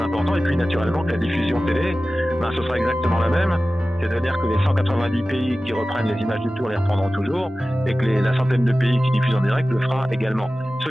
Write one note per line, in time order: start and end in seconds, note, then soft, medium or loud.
0.00 0.16 F2 medium
0.00 1.20 D4 medium
0.00 0.38 G4 medium
0.00 0.16 D5 medium
0.00 2.44 G5 medium
0.00 1.32 B5 medium
0.17 1.60 F2 medium
0.17 0.63 D5 medium
0.40 0.84 G4 medium
0.52 1.60 F3 medium
0.64 1.07 D5 medium
0.85 1.46 E3 soft
0.85 1.81 G4 medium
1.08 1.59 D5 medium
1.21 1.60 D4 medium
1.33 1.60 B5 medium
1.55 3.05 E2 medium
1.55 2.02 C5 medium
1.82 2.29 G4 medium
1.93 2.64 C4 medium
2.03 2.52 C5 medium
2.29 2.92 B3 medium
2.29 3.07 G4 medium
2.53 4.53 C5 medium
2.65 3.41 C4 medium
2.78 4.29 C6 medium
3.04 4.54 F2 medium
3.04 3.52 D5 medium
3.28 3.78 A4 medium
3.43 4.14 C4 medium
3.53 4.04 D5 medium
3.79 4.41 B3 medium
3.79 4.55 A4 medium
4.06 4.52 D5 medium
4.15 4.54 C4 medium
4.30 4.55 C6 medium
4.53 6.01 G2 medium
4.53 4.98 D5 medium
4.76 5.24 G4 medium
4.88 5.61 B3 medium
5.00 5.49 D5 medium
5.25 5.87 A3 medium
5.25 6.01 G4 medium
5.50 6.01 D5 medium
5.62 6.01 B3 medium
5.75 6.01 B5 medium
5.98 6.79 A2 medium
5.98 6.47 F5 medium
6.24 7.64 F4 medium
6.48 6.74 F5 medium
6.75 7.63 G2 medium
6.75 7.29 F5 medium
7.03 7.86 G4 medium
7.30 7.63 F5 medium
7.59 10.89 C3 medium
7.59 8.14 E5 medium
7.88 8.44 G4 medium
8.02 8.84 C4 medium
8.16 8.71 E5 medium
8.44 9.15 B3 soft
8.44 9.53 G4 medium
8.73 9.27 E5 medium
8.85 9.67 C4 medium
8.99 10.63 C6 medium
9.27 10.89 G3 medium
9.27 9.80 E5 medium
9.54 10.08 G4 medium
9.68 10.48 C4 soft
9.81 10.36 E5 medium
10.08 10.79 B3 soft
10.08 10.89 G4 medium
10.37 10.89 E5 medium
10.49 10.89 C4 soft
10.64 10.89 C6 soft